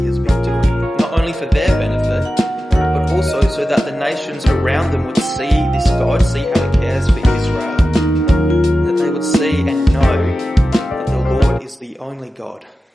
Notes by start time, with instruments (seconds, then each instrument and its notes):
Already playing: fingered electric bass C2, grand piano C4 D#4 G4 A4, vibraphone F4
0.26 fingered electric bass A#1, grand piano C#4 F4 G#4 A#4, kick, closed hi-hat
0.47 clean electric guitar G#4
0.63 clean electric guitar C#4 A#4, kick, closed hi-hat
0.82 clean electric guitar F4 C#5
0.99 snare, closed hi-hat
1.17 kick
1.33 vibraphone A#4, closed hi-hat
1.52 vibraphone C#5, kick
1.66 fingered electric bass G#1, french horn section D#3 G#3 B3 F#4 A#4, grand piano B3 D#4 F#4 A#4, kick, closed hi-hat
1.71 vibraphone D#5
2.04 closed hi-hat
2.22 vibraphone F#5, closed hi-hat
2.37 snare, closed hi-hat
2.57 snare
2.70 fingered electric bass D#2, french horn section D#3 F#3 C#4, grand piano C#4 D#4 F#4, kick, closed hi-hat
2.74 grand piano A4, vibraphone F#5
2.81 grand piano A#4
3.07 vibraphone C#5, closed hi-hat
3.27 vibraphone D#5
3.41 kick, closed hi-hat
3.77 snare, closed hi-hat
4.12 closed hi-hat
4.32 snare
4.44 fingered electric bass F1, french horn section F3 A3 C4 F4, grand piano C4 D#4 G4, kick, closed hi-hat
4.48 grand piano A4
4.82 closed hi-hat
5.15 snare, closed hi-hat
5.21 vibraphone G5
5.36 vibraphone F5, muted fingered electric bass stroke
5.50 fingered electric bass C2, vibraphone F4, kick, closed hi-hat
5.55 vibraphone G5
5.73 vibraphone F5
5.85 fingered electric bass A#1, french horn section C#3 G#3 A#3, grand piano C#4 F4 G#4 A#4, kick, closed hi-hat
5.89 vibraphone D#5
6.07 vibraphone C#5
6.19 kick, closed hi-hat
6.43 vibraphone B4
6.55 fingered electric bass F#1, french horn section F#3, grand piano C#4 F4 G#4, vibraphone A#4, snare, closed hi-hat
6.59 grand piano A#4
6.74 kick
6.91 open hi-hat
7.09 kick
7.23 fingered electric bass G#1, french horn section D#3 G#3 B3 G#4 A#4, grand piano B3 D#4 F#4, kick, crash
7.27 grand piano A#4
7.61 vibraphone D#4, closed hi-hat
7.79 fingered electric bass D#2, kick, closed hi-hat
7.93 vibraphone D#4, snare, closed hi-hat
8.14 snare
8.27 fingered electric bass D#2, french horn section F#3 C#4, grand piano F#3 C#4 F4 A#4, kick, closed hi-hat
8.50 vibraphone F4
8.64 closed hi-hat
8.97 vibraphone D#4, closed hi-hat
9.34 vibraphone C#4, muted fingered electric bass stroke, snare, closed hi-hat
9.52 fingered electric bass F2
9.68 open hi-hat
9.87 fingered electric bass D#2, kick, snare
10.01 fingered electric bass F2, french horn section F3 A3 C4 F4, grand piano C4 D#4 G4, kick, closed hi-hat
10.05 grand piano A4
10.39 closed hi-hat
10.57 fingered electric bass C2, kick, closed hi-hat
10.72 grand piano C5 F5, snare, closed hi-hat
10.91 grand piano A4 D5, muted fingered electric bass stroke
11.07 fingered electric bass C2, closed hi-hat
11.25 grand piano G4 C5
11.39 fingered electric bass A#1, grand piano C#4 F4 G#4 A#4, kick
11.43 french horn section C#3 G#3 F4 A#4, closed hi-hat